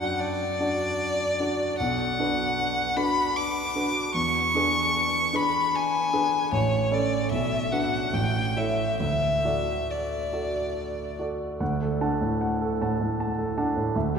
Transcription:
Already playing: grand piano F#2 D4 F#4 D5, violin F#5
0.20 violin D5
0.60 grand piano D4 F#4 D5
1.40 grand piano D4 F#4 D5
1.79 grand piano B1, violin F#5
2.19 grand piano D4 F#4 B4
2.96 grand piano D4 F#4 B4, violin B5
3.36 violin D6
3.75 grand piano D4 F#4 B4
4.14 grand piano E2, violin C#6
4.55 grand piano D4 G#4 B4
5.33 grand piano D4 G#4 B4, violin B5
5.75 violin G#5
6.13 grand piano D4 G#4 B4
6.52 grand piano A1, violin C#5
6.91 grand piano C#4 A4 C#5, violin D5
7.31 grand piano B1, violin E5
7.72 grand piano D4 F#4 B4, violin F#5
8.13 grand piano A1, violin G5
8.56 grand piano E4 A4 C#5, violin E5
9.00 grand piano D2, violin E5
9.45 grand piano F#4 A4 D5
9.90 violin D5
10.33 grand piano F#4 A4 D5
11.19 grand piano F#4 A4 D5
11.60 grand piano D2 F#5
11.82 grand piano A4
12.01 grand piano D4 F#5 A5
12.21 grand piano A2
12.41 grand piano F#5
12.61 grand piano A4
12.81 grand piano A2 F#5 A5
13.01 grand piano A2
13.20 grand piano A5
13.38 grand piano A4
13.58 grand piano D4 F#5 A5
13.77 grand piano A2
13.96 grand piano D2 E5
14.15 grand piano G4

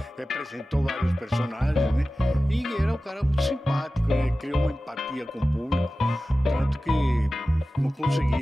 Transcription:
0.00 muted clean electric guitar stroke
0.30 clean electric guitar C4 F4 G#4 D5
0.46 muted clean electric guitar stroke
0.60 muted clean electric guitar stroke
0.73 fingered electric bass D2, muted clean electric guitar stroke
0.88 clean electric guitar C4 F4 G#4 D5
1.02 fingered electric bass F2, muted clean electric guitar stroke
1.17 muted clean electric guitar stroke
1.32 fingered electric bass A#2, clean electric guitar C4 F4 G#4 D5
1.46 muted clean electric guitar stroke
1.61 fingered electric bass C2, muted clean electric guitar stroke
1.76 fingered electric bass C#2, clean electric guitar B3 D#4 F4 C#5
1.90 fingered electric bass C#2, muted clean electric guitar stroke
2.05 muted clean electric guitar stroke
2.19 fingered electric bass B1, clean electric guitar B3 D#4 F4 C#5
2.34 fingered electric bass C#2, muted clean electric guitar stroke
2.65 clean electric guitar B3 D#4 F4 C#5
2.79 fingered electric bass D#2, muted clean electric guitar stroke
2.94 muted clean electric guitar stroke
3.09 muted clean electric guitar stroke
3.22 fingered electric bass C#2
3.38 clean electric guitar B3 D#4 F4 C#5
3.52 muted clean electric guitar stroke
3.66 fingered electric bass C#3, clean electric guitar B3 D#4 F4 C#5
3.82 muted clean electric guitar stroke
3.96 fingered electric bass A1, muted clean electric guitar stroke
4.10 fingered electric bass A#1, clean electric guitar G#3 D4 F4 C5
4.40 muted clean electric guitar stroke
4.54 fingered electric bass C#2, clean electric guitar G#3 D4 F4 C5
4.70 muted clean electric guitar stroke
4.97 clean electric guitar G#3 D4 F4 C5
5.13 muted clean electric guitar stroke
5.28 muted clean electric guitar stroke
5.42 fingered electric bass D2, muted clean electric guitar stroke
5.72 fingered electric bass F2, clean electric guitar G#3 D4 F4 C5
5.86 muted clean electric guitar stroke
6.00 fingered electric bass A#2, clean electric guitar G#3 D4 F4 C5
6.16 muted clean electric guitar stroke
6.30 fingered electric bass C2, muted clean electric guitar stroke
6.45 fingered electric bass C#2, clean electric guitar G#3 D#4 F4 B4
6.59 fingered electric bass C#2, muted clean electric guitar stroke
6.75 muted clean electric guitar stroke
6.89 fingered electric bass B1, clean electric guitar G#3 D#4 F4 B4
7.04 fingered electric bass C#2, muted clean electric guitar stroke
7.32 clean electric guitar G#3 D#4 F4 B4
7.48 fingered electric bass D#2
7.61 muted clean electric guitar stroke
7.75 fingered electric bass C#3, muted clean electric guitar stroke
8.03 fingered electric bass C#3, clean electric guitar G#3 D#4 F4 B4
8.18 fingered electric bass C#2, muted clean electric guitar stroke
8.33 fingered electric bass F2, clean electric guitar G#3 D#4 F4 B4

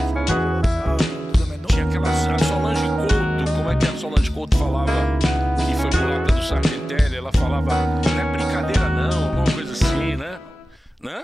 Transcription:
Already playing: upright bass C#2, tine electric piano C#3 B3 D#4 E4
0.16 tenor saxophone C#4
0.27 upright bass E2, horn section C#3 G#3 B3 G#4, tine electric piano E3 C#4 F#4 G#4, tenor saxophone F#4, closed hi-hat
0.63 tenor saxophone E4, kick, tambourine, shaker
0.85 upright bass C#2, tine electric piano E3 C#4 F#4 G#4
0.99 snare, closed hi-hat
1.34 upright bass E2, kick, closed hi-hat, tambourine, shaker
1.70 upright bass D#2, tine electric piano D#3 B3 C#4 A#4, kick, closed hi-hat
2.04 horn section D#3 F#3 B3 F#4, tine electric piano D#3 B3 C#4 A#4, tenor saxophone B3, tambourine, shaker
2.38 tenor saxophone C#4, snare, closed hi-hat
2.74 tine electric piano D#3 B3 C#4 A#4, tambourine, shaker
2.98 tenor saxophone D#4
3.09 upright bass D#2, horn section F#3 A#3 D#4 A#4, tine electric piano G#3 C4 F#4, tenor saxophone F#4, kick, closed hi-hat
3.46 tenor saxophone D#4, closed hi-hat, tambourine, shaker
3.68 upright bass C2
3.81 snare, closed hi-hat
4.17 upright bass D2, kick, tambourine, shaker
4.52 upright bass C#2, tine electric piano C#3 B3 D#4 E4, kick, closed hi-hat
4.86 tine electric piano B2 C#3 D#4 E4, horn section E3 G#3 D#4 G#4, tenor saxophone A#3, tambourine, shaker
5.21 tenor saxophone B3, snare, closed hi-hat
5.56 tine electric piano C#3 B3 D#4 E4, snare, tambourine, shaker
5.79 tenor saxophone C#4
5.92 upright bass E2, horn section C#3 G#3 B3 G#4, tine electric piano E3 C#4 F#4 G#4, tenor saxophone F#4, closed hi-hat
6.28 tenor saxophone E4, kick, closed hi-hat, tambourine, shaker
6.49 upright bass C#2, tine electric piano E3 C#4 F#4 G#4
6.63 snare, closed hi-hat
6.99 upright bass E2, kick, tambourine, shaker
7.34 upright bass D#2, tine electric piano D#3 B3 C#4 A#4, kick, closed hi-hat
7.69 horn section D#3 F#3 B3 F#4, tine electric piano D#3 B3 C#4 A#4, tenor saxophone B3, tambourine, shaker
8.03 tenor saxophone C#4, snare, closed hi-hat
8.39 tine electric piano D#3 B3 C#4 A#4, tambourine, shaker
8.63 tenor saxophone D#4
8.74 upright bass D#2, horn section F#3 A#3 D#4 A#4, tine electric piano G#3 C4 F#4, tenor saxophone F#4, kick, snare, closed hi-hat
9.08 tenor saxophone D#4, closed hi-hat, tambourine, shaker
9.33 upright bass C2
9.46 snare, closed hi-hat
9.81 upright bass C#2, tine electric piano C#3 B3 D#4 E4, horn section G#3 B3 E4 B4, tenor saxophone E4, kick, snare, tambourine

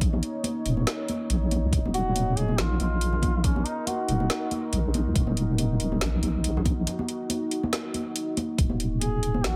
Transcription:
Already playing: wobble bass A#1, ambient pad D#4 C#5
0.01 kick, closed hi-hat
0.13 high conga
0.23 closed hi-hat
0.44 closed hi-hat, high conga
0.66 wobble bass D#1, closed hi-hat
0.77 high conga
0.87 snare, closed hi-hat
1.08 closed hi-hat, high conga
1.30 wobble bass A#1, closed hi-hat
1.51 closed hi-hat, high conga
1.63 wobble bass C#2
1.73 wobble bass D#1, ambient pad A#4, kick, closed hi-hat
1.85 high conga
1.94 duduk F#4, closed hi-hat
2.16 closed hi-hat, high conga
2.37 wobble bass D#1, duduk G#4, closed hi-hat
2.49 high conga
2.58 wobble bass A#1, duduk F4, snare, closed hi-hat
2.80 wobble bass A#1, duduk F4, closed hi-hat, high conga
3.01 closed hi-hat
3.13 low conga
3.22 kick, closed hi-hat, high conga
3.44 duduk C#4, kick, closed hi-hat
3.56 high conga
3.66 duduk D#4, closed hi-hat
3.87 duduk F#4, closed hi-hat, high conga
4.08 wobble bass D#1, closed hi-hat
4.20 high conga
4.30 snare, closed hi-hat
4.51 closed hi-hat, high conga
4.73 wobble bass A#1, closed hi-hat
4.94 closed hi-hat, high conga
5.06 wobble bass C#2
5.15 wobble bass D#1, ambient pad F#4, kick, closed hi-hat
5.27 high conga
5.37 closed hi-hat
5.58 closed hi-hat, high conga
5.80 wobble bass D#1, closed hi-hat
5.92 high conga
6.01 wobble bass A#1, snare, closed hi-hat
6.23 wobble bass A#1, closed hi-hat, high conga
6.44 closed hi-hat
6.57 low conga
6.65 kick, closed hi-hat, high conga
6.87 closed hi-hat, low conga
6.99 high conga
7.08 closed hi-hat
7.30 closed hi-hat, high conga
7.51 closed hi-hat
7.63 high conga
7.73 snare, closed hi-hat
7.94 closed hi-hat, high conga
8.16 closed hi-hat
8.37 closed hi-hat, high conga
8.58 wobble bass D#1, ambient pad D#4 A#4, kick, closed hi-hat
8.69 high conga
8.80 closed hi-hat
9.01 duduk G#4, closed hi-hat, high conga
9.23 wobble bass D#1, closed hi-hat
9.34 high conga
9.44 wobble bass A#1, duduk F#4, snare, closed hi-hat

